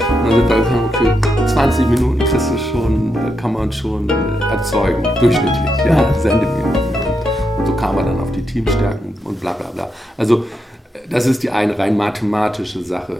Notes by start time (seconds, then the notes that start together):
0.00 G#4 B4
0.09 D2 A#3 C#4 D#4 G4
0.30 A#4 C#5
0.40 A#1
0.50 G#4 B4
0.63 G4 A#4
0.72 A#1
0.93 G#4 B4
1.04 G#1 F#4 A#4
1.24 E4 G#4
1.36 A#3 B3 D#4 F#4 A#4
1.56 D#4 G#4
1.68 D#2
1.99 C#2
2.19 D#4 G4
2.31 D#2 A#3 C#4 D#4 G4
2.74 G2
2.84 C#2
2.95 A#1
3.15 A#3 C#4 D#4 G4
3.58 C#2
4.09 B3 D#4 E4 G#4 A#4
4.21 G#1
4.40 G#4 B4
4.72 A#4 C#5
4.84 A#1
5.03 B4 D#5
5.15 C#5 E5
5.34 A#3 C#4 E4 G#4 D#5 F#5, muted upright bass stroke
5.45 C#2 E5 G#5
5.67 C#5 E5
5.78 A#4 D#5
5.97 A#4 C#5
6.11 D#2
6.29 A#4 D#5
6.43 C#2
6.63 A#3 C#4 D#4 G4
6.73 A#1 A#4 C#5
6.92 C#5 E5
7.04 A#1 A#4 D#5
7.24 A4 C#5
7.39 A1
7.58 B3 C#4 E4 G4
7.91 B3 C#4 E4 G4
8.03 E1
8.66 G#1 A#3 B3 D#4 F#4 G#4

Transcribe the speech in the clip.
dann sind wir gekommen, okay, 20 Minuten kriegst du schon, äh, kann man schon erzeugen, durchschnittlich, ja, Sendeminuten. Und, und so kam man dann auf die Teamstärken und bla bla bla. Also das ist die eine rein mathematische Sache.